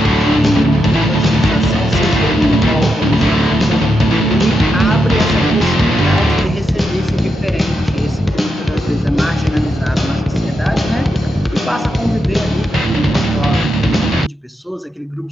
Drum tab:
CC |x---x---x---x---|x---x---x---x---|x---x---x---x---|x---x-----------|
HH |----------------|----------------|----------------|----------------|
SD |----o-------o---|----o-------o---|----o-------o---|----o---o-------|
T2 |----------------|----------------|----------------|------------o---|
FT |----------------|----------------|----------------|--------------o-|
BD |o-------o-----o-|o--o-o--o-o-----|o-------o-----o-|o--o-o----o-----|

CC |----------------|----------------|----------------|----------------|
HH |o---o---o---o---|o---o---o---o---|o---o---o---o---|o---o---o---o---|
SD |----o-------o---|----o-------o---|----o-------o---|----o-------o---|
T2 |----------------|----------------|----------------|----------------|
FT |----------------|----------------|----------------|----------------|
BD |o--o---oo--o---o|o--o---oo--o---o|o--o---oo--o---o|o--o---oo--o---o|

CC |----------------|
HH |o---o---o---o---|
SD |----o-------o---|
T2 |----------------|
FT |----------------|
BD |o--o---oo--o---o|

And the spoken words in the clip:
de evangelização, seja ele em qual religião for, ele abre essa possibilidade de receber esse diferente, esse que muitas das vezes é marginalizado na sociedade, né? E passa a conviver ali com, com, aquela, com aquele grupo de pessoas, aquele grupo